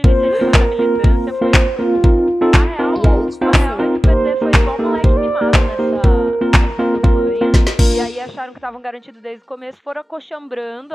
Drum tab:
CC |----------------|----------------|----------------|--------------x-|
CP |----x-------x---|----x-------x---|----x-------x---|----x-----------|
SD |----------------|----------------|----------------|------------oo--|
BD |o---o---o---o---|o---o---o---o---|o---o---o---o---|o---o---o---o-o-|

CC |----------------|
CP |----------------|
SD |----------------|
BD |----------------|